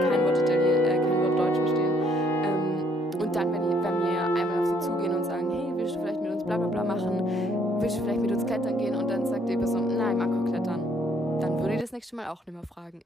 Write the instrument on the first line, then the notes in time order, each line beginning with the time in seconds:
french horn
Already playing: C#4 F#4
0.07 D#3 B3 B4
1.04 F#4
2.03 G#4
3.13 F3 C4 F4 A4
4.27 F4
4.82 C#4
5.37 C4
5.92 D#4
6.45 A#2 F3 C#4 F4
6.71 G#3
6.98 F#3
7.49 G#3
7.97 A#3
8.45 C4
8.92 C#4
9.16 C4
9.39 A#3 F#4
10.53 F#3
10.76 D#3
11.23 C4 G#4